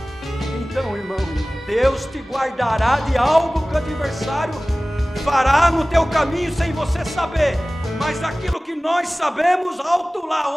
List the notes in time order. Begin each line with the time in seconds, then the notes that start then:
Already playing: E3 C#4 E4 G4 A4 C#5 E5 C#6
0.07 muted picked electric bass stroke, closed hi-hat
0.22 C#2 E3 C#4 A4, snare, closed hi-hat
0.40 E3 C#4 A4 C#5 E5, snare, closed hi-hat
0.70 F#1 E3 C#4 E4 A4 B4, closed hi-hat
0.79 snare
0.88 B4 D5 G5 D6
1.18 G1 G3 D4 G4 B4, kick, snare, crash
1.36 G1 G3 D4 G4 B4, kick, snare
1.83 G1 G3 D4 G4 B4, kick, snare, crash
2.31 snare
2.61 mid tom
2.70 floor tom
2.78 A1 E3 A3 C#4 A4 C#5 E5 C#6, kick, crash
2.93 snare, closed hi-hat
3.08 E3 A3 C#4 A4, kick, closed hi-hat
3.18 B1
3.25 E3 A3 C#4 G4 A4 C#5 E5, snare, closed hi-hat
3.42 muted picked electric bass stroke
3.56 A1 E3 F#3 A3 C#4 A4, kick, closed hi-hat
3.73 E2 E3 A3 B3 C#4 A4, kick, closed hi-hat
3.88 closed hi-hat
4.04 A2 E3 A3 C#4 G4, snare, closed hi-hat
4.20 A1 E3 A3 C#4 G4 A4 C#5 E5, snare, closed hi-hat
4.44 G3
4.51 G1 E3 G#3 A3 C#4 A4, closed hi-hat
4.60 snare
4.68 G#1 E3 B3 D4 G#4 D5 B5, kick, closed hi-hat
4.98 E3 B3 D4 G#4, kick, closed hi-hat
5.07 A1
5.15 E3 B3 D4 G#4 B4 D5 E5, snare, closed hi-hat
5.31 muted picked electric bass stroke
5.46 G#1 E3 B3 D4 G#4, kick, closed hi-hat
5.63 B1 E3 B3 D4 F#4, kick, closed hi-hat
5.79 closed hi-hat
5.93 G#2 E3 B3 D4 G#4, kick, closed hi-hat
6.10 G#1 E3 B3 D4 G#4 D5 E5, snare, closed hi-hat
6.41 G#1 E3 B3 D4 F#4, open hi-hat
6.49 snare
6.58 A1 E3 A3 C#4 A4 C#5 C#6, kick, closed hi-hat
6.74 snare, closed hi-hat
6.88 E3 A3 C#4 A4, kick, closed hi-hat
6.98 B1
7.06 E3 A3 C#4 A4 C#5 E5, snare, closed hi-hat
7.22 muted picked electric bass stroke
7.36 A1 E3 F#3 A3 C#4 A4, kick, closed hi-hat
7.53 E2 E3 A3 B3 C#4 G4, kick, closed hi-hat
7.69 closed hi-hat
7.83 A2 E3 A3 C#4 A4, snare, closed hi-hat
8.00 A1 E3 A3 C#4 A4 C#5 E5, snare, closed hi-hat
8.30 A#1 E3 F#3 A3 C#4 A4, closed hi-hat
8.39 snare
8.47 B1 F#3 B3 D4 B4 D5 F#5 D6, kick, closed hi-hat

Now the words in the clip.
Então, irmão, irmã, Deus te guardará de algo que o adversário fará no teu caminho sem você saber mas aquilo que nós sabemos, alto lá.